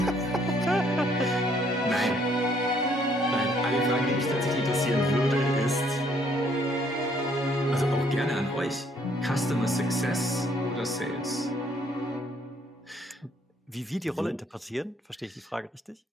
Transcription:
<<
  \new Staff \with { instrumentName = "Violin section" } { \time 3/4 \key b \minor \tempo 4 = 78 d''4. fis''8 e''4 | fis''4. g''8 fis''8 cis''8 | dis''4. eis''8 dis''4 | eis''4. fis''8 eis''8 r8 |
b'2.~ | b'2. | }
  \new Staff \with { instrumentName = "Viola section" } { \time 3/4 \key b \minor r4 b'2~ | b'4 cis''8 cis''8 b'4 | ais'4 gis'8 cis''8 b'8 ais'8~ | ais'4 gis'4 eis'8 r8 |
<cis' d'>2.~ | <cis' d'>2. | }
  \new Staff \with { instrumentName = "Violin section" } { \time 3/4 \key b \minor << { fis'2. | d'2 d'4 | eis'8 fis'8 gis'4 gis'8 fis'8 | eis'2 gis'8 r8 |
fis'2.~ | fis'2. | } \\ { d'2 cis'4 | b8 b8 cis'8 d'8 d'4 | cis'4 b4 b4 | cis'8 dis'8 cis'8 b8 cis'8 r8 |
r2. | r2. | } >> }
  \new Staff \with { instrumentName = "Harp" } { \time 3/4 \key b \minor << { <d b>2.~ | <d b>2. | r2. | r2. |
<b, fis b d' cis''>2.~ | <b, fis b d' cis''>2. | } \\ { <b, fis b'>2.~ | <b, fis b'>2. | <cis gis cis' b'>2.~ | <cis gis cis' b'>2.~ |
<cis gis cis' b'>2.~ | <cis gis cis' b'>2. | } >> }
  \new Staff \with { instrumentName = "Cello section" } { \clef bass \time 3/4 \key b \minor b,2.~ | b,2. | cis2.~ | cis2~ cis8 r8 |
b,2.~ | b,2. | }
>>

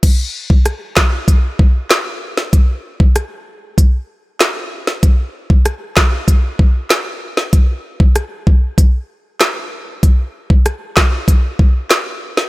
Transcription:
\new DrumStaff \with { instrumentName = "Drums" } \drummode { \time 4/4 \tempo 4 = 96 <cymc hh bd>8. bd16 <hh ss>8 <hc bd sn>8 <hh bd>8 bd8 <hc hh sn>8. sn16 | <hh bd>8. bd16 <hh ss>4 <hh bd>4 <hc hh sn>8. sn16 | <hh bd>8. bd16 <hh ss>8 <hc bd sn>8 <hh bd>8 bd8 <hc hh sn>8. sn16 | <hh bd>8. bd16 <hh ss>8 bd8 <hh bd>4 <hc hh ss sn>4 |
<hh bd>8. bd16 <hh ss>8 <hc bd sn>8 <hh bd>8 bd8 <hc hh sn>8. sn16 | }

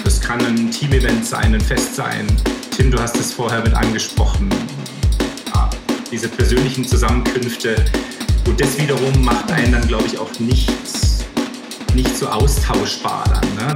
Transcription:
\new DrumStaff \with { instrumentName = "Drums" } \drummode { \time 4/4 \tempo 4 = 175 <hh bd tamb>8 <hh sn>8 <hh sn tamb>16 sn16 hh16 sn16 <hh tamb>16 sn16 <hh bd sn tamb>16 tamb16 <hh sn tamb>16 sn16 <hh tamb>16 tamb16 | <hh bd tamb>8 <hh bd>8 <hh sn tamb>16 sn16 hh16 sn16 <hh hho tamb>8 <hh bd tamb>16 tamb16 <hh sn tamb>16 sn16 <hh tamb>16 <sn tamb>16 | <hh bd tamb>8 <hh sn>8 <hh sn tamb>16 sn16 hh16 sn16 <hh tamb>16 sn16 <hh bd tamb>16 tamb16 <hh sn tamb>16 sn16 <hh tamb>16 tamb16 | <hh bd tamb>8 <hh bd>8 <hh sn tamb>16 sn16 hh16 sn16 <hh hho tamb>8 <hh bd tamb>16 tamb16 <hh sn tamb>16 sn16 <hh tamb>16 <sn tamb>16 |
<hh bd tamb>8 <hh sn>8 <hh sn tamb>16 sn16 hh16 sn16 <hh tamb>16 sn16 <hh bd sn tamb>16 tamb16 <hh sn tamb>16 sn16 <hh tamb>16 tamb16 | <hh bd tamb>8 <hh bd>8 <hh sn tamb>16 sn16 hh16 sn16 <hh hho tamb>8 <hh bd tamb>16 tamb16 <hh sn tamb>16 sn16 <hh tamb>16 <sn tamb>16 | <hh bd tamb>16 tamb16 <hh bd sn>8 <hh sn tamb>16 <sn tamb>16 <hh sn>16 <hh sn>16 <hh sn tamb>32 <hh sn>32 <hh sn>16 <hh hho bd tamb>16 <sn tamb>16 <hh sn tamb tommh>16 <sn tommh>16 <hh sn tamb toml>16 <sn tamb>16 | <cymc hh bd tamb>8 <hh bd>8 <hh sn tamb>16 sn16 hh16 sn16 <hh hho tamb>8 <hh bd tamb>16 tamb16 <hh sn tamb>16 sn16 <hh tamb>16 <sn tamb>16 |
<hh bd tamb>8 <hh sn>8 <hh sn tamb>16 sn16 hh16 sn16 <hh tamb>16 sn16 <hh bd sn tamb>16 tamb16 <hh sn tamb>16 sn16 <hh tamb>16 tamb16 | <hh bd tamb>8 <hh bd>8 <hh sn tamb>16 sn16 hh16 sn16 <hh hho tamb>8 <hh bd tamb>16 tamb16 <hh sn tamb>16 sn16 <hh tamb>16 <sn tamb>16 | }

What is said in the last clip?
Das kann ein Teamevent sein, ein Fest sein. Tim, du hast es vorher mit angesprochen. Ja, also diese persönlichen Zusammenkünfte. Und das wiederum macht einen dann, glaube ich, auch nicht, nicht so austauschbar dann, ne?